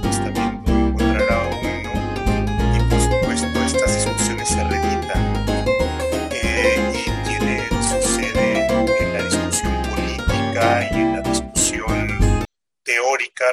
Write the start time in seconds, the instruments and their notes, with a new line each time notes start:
0.03 upright bass G1, steel-string acoustic guitar C#3 F3 A#3 F4 G4 A#4
0.35 steel-string acoustic guitar C#3 F3 A#3 F4 G4
0.66 upright bass C2, steel-string acoustic guitar C3 G3 A#3 E4 G4
0.99 steel-string acoustic guitar C3 G3 A#3 E4 G4 C#5
1.19 steel-string acoustic guitar C5
1.30 upright bass F1, steel-string acoustic guitar F3 C4 D#4 G#4
1.44 steel-string acoustic guitar G#4
1.52 steel-string acoustic guitar A#4
1.62 upright bass F1, steel-string acoustic guitar F3 C4 D#4 G#4
1.84 steel-string acoustic guitar G#4
1.94 upright bass G1, steel-string acoustic guitar F3 C4 D#4 G#4
2.16 steel-string acoustic guitar G4
2.26 upright bass G#1, steel-string acoustic guitar F3 C4 D#4 G#4
2.47 steel-string acoustic guitar G#4
2.58 upright bass A#1, steel-string acoustic guitar F3 G#3 C#4 F4 A#4
2.79 steel-string acoustic guitar A#4
2.90 steel-string acoustic guitar F3 G#3 C#4 F4 G#4 A#4
3.11 steel-string acoustic guitar C5
3.22 upright bass D#2, steel-string acoustic guitar D#3 A#3 C#4 G4 A#4
3.43 steel-string acoustic guitar C#5
3.54 steel-string acoustic guitar D#3 A#3 C#4 G4 A#4 C#5
3.74 steel-string acoustic guitar C5
3.86 upright bass G#1, steel-string acoustic guitar G#3 C4 F4 G#4
4.06 steel-string acoustic guitar A#4
4.18 steel-string acoustic guitar G#3 C4 F4 G#4
4.38 steel-string acoustic guitar G#4
4.50 upright bass D#2, steel-string acoustic guitar G#3 C4 F4 G#4
4.71 steel-string acoustic guitar G4
4.82 steel-string acoustic guitar G#3 C4 F4 G#4
5.02 steel-string acoustic guitar G#4
5.14 upright bass G#1, steel-string acoustic guitar D#3 F#3 C4 D#4 G#4
5.35 steel-string acoustic guitar A#4
5.47 steel-string acoustic guitar D#3 F#3 C4 D#4 G#4
5.66 steel-string acoustic guitar C5
5.79 upright bass D#2, steel-string acoustic guitar D#3 F#3 C4 D#4 G#4 A#4
5.99 steel-string acoustic guitar C5
6.12 steel-string acoustic guitar D#3 F#3 C4 D#4 G#4 D#5
6.31 steel-string acoustic guitar C#5
6.43 upright bass C#2, steel-string acoustic guitar C#3 G#3 C4 F4 G#4
6.57 steel-string acoustic guitar B4
6.64 steel-string acoustic guitar C5
6.76 steel-string acoustic guitar C#3 G#3 C4 F4 G#4
6.94 steel-string acoustic guitar A#4
7.07 upright bass G#1, steel-string acoustic guitar C#3 G#3 C4 F4 G#4 A#4
7.26 steel-string acoustic guitar G#4
7.40 steel-string acoustic guitar C#3 G#3 C4 F4 G#4
7.58 steel-string acoustic guitar A#4
7.71 upright bass G1, steel-string acoustic guitar C#3 F3 A#3 F4 G4 A#4
7.91 steel-string acoustic guitar C5
8.03 steel-string acoustic guitar C#3 F3 A#3 F4 G4 A#4
8.22 steel-string acoustic guitar C#5
8.35 upright bass C2, steel-string acoustic guitar C3 G3 A#3 E4 G4 C5
8.55 steel-string acoustic guitar E5
8.68 steel-string acoustic guitar C3 G3 A#3 E4 G4 C5
8.87 steel-string acoustic guitar C5
8.99 upright bass F2, steel-string acoustic guitar F3 C4 D#4 G#4
9.19 steel-string acoustic guitar A#4
9.32 steel-string acoustic guitar F3 C4 D#4 G#4 A#4
9.52 steel-string acoustic guitar G#4
9.63 upright bass C2, steel-string acoustic guitar F3 C4 D#4 G#4
9.84 steel-string acoustic guitar G4
9.97 steel-string acoustic guitar F3 C4 D#4 G#4
10.18 steel-string acoustic guitar A#4
10.27 upright bass G2, steel-string acoustic guitar C#3 F3 A#3 F4 G4 C#5
10.60 steel-string acoustic guitar C#3 F3 A#3 F4 G4 D#5
10.81 steel-string acoustic guitar E5
10.91 upright bass C2, steel-string acoustic guitar C3 G3 A#3 E4 G4
11.24 steel-string acoustic guitar C3 G3 A#3 E4 G4
11.56 upright bass F1, steel-string acoustic guitar F3 C4 D#4 G#4
11.75 muted upright bass stroke
11.87 upright bass G#1, steel-string acoustic guitar F3 C4 D#4 G#4
12.09 steel-string acoustic guitar G4
12.19 upright bass G1, steel-string acoustic guitar F3 C4 D#4 G#4
12.39 steel-string acoustic guitar A4, muted upright bass stroke